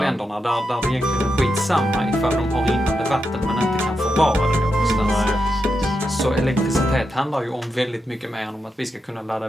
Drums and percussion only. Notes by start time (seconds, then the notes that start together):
0.82 high bongo, high conga, high timbale, maracas
1.01 high bongo, high conga, maracas
1.19 high bongo, high conga, high timbale, maracas
1.38 high conga, low conga, high timbale, maracas
1.56 high bongo, high conga, high timbale, maracas
1.75 high bongo, high conga, maracas
1.93 high bongo, low bongo, high conga, high timbale, maracas
2.13 high bongo, high conga, maracas
2.31 high bongo, high conga, high timbale, maracas
2.49 high bongo, high conga, maracas
2.68 high bongo, high conga, high timbale, maracas
2.86 high timbale, maracas
3.05 high bongo, high conga, maracas
3.23 high bongo, high conga, high timbale, maracas
3.42 high bongo, low bongo, high conga, maracas
3.61 high bongo, high conga, high timbale, maracas
3.79 high bongo, high conga, high timbale, maracas
3.99 high bongo, high conga, maracas
4.16 high bongo, high conga, high timbale, maracas
4.35 high conga, low conga, high timbale, maracas
4.53 high bongo, high conga, low conga, high timbale, maracas
4.72 high bongo, high conga, maracas
4.90 high bongo, low bongo, high conga, high timbale, maracas
5.09 high bongo, maracas
5.27 high bongo, high conga, high timbale, maracas
5.46 high bongo, high conga, maracas
5.64 high bongo, high conga, high timbale, maracas
5.83 high timbale, maracas
6.00 high bongo, high conga, maracas
6.19 high bongo, high conga, high timbale, maracas
6.37 high bongo, low bongo, high conga, high timbale, maracas
6.56 high bongo, high conga, low timbale, maracas
6.75 low bongo, low conga, low timbale, maracas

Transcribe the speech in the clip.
länderna där, där det egentligen är skitsamma ifall de har rinnande vatten men inte kan förvara det någonstans. Nej, precis. Så elektricitet handlar ju om väldigt mycket mer än om att vi ska kunna ladda